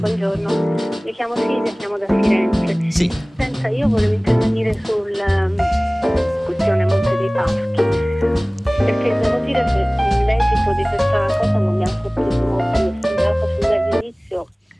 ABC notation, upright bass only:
X:1
M:4/4
L:1/8
Q:"Swing" 1/4=137
K:F
V:1 name="Upright bass" clef=bass
F, E,2 z4 z | z G, A, F, E, F, D, _D, | C, A,, G,, B,, A,, E,, z2 | F,,2 D,,2 E,,2 G,,2 |
B,,2 _A,,2 _E,,2 G,, z | _A,,2 _E,,2 C,,2 B,,,2 | F,,,2 G,,,2 ^G,,,2 A,,,2 | B,,,2 D,,2 E,,2 F,,2 |]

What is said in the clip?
Buongiorno. Mi chiamo Silvia, chiamo da Firenze. Sì. Senta, io volevo intervenire sulla um, questione Monte dei Paschi, perché devo dire che mh, l'esito di questa cosa non mi ha sorpreso molto, mi è sembrato fin dall'inizio